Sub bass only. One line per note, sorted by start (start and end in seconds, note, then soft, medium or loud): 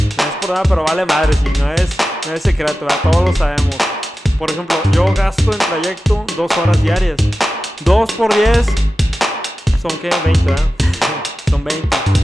0.65 0.75 C#2 medium
1.24 1.51 G#1 medium
1.55 1.65 G#1 medium
1.77 1.88 G#1 loud
2.45 2.55 F1 loud
3.04 3.32 F2 medium
3.35 3.46 D#1 medium
3.58 3.68 F2 loud
4.26 4.36 G1 loud
4.84 5.12 G2 medium
5.16 5.26 F1 medium
5.38 5.49 G2 loud
6.06 6.16 G#1 loud
6.65 6.93 G#2 medium
6.96 7.07 D#1 medium
7.19 7.29 G#2 loud
7.86 7.97 C#2 loud
8.45 8.73 G#1 medium
8.77 8.87 G#1 medium
8.99 9.10 G#1 loud
9.67 9.77 F1 loud
10.26 10.54 F2 medium
10.57 10.67 D#1 medium
10.80 10.90 F2 loud
11.47 11.58 G1 loud
12.06 12.23 G2 medium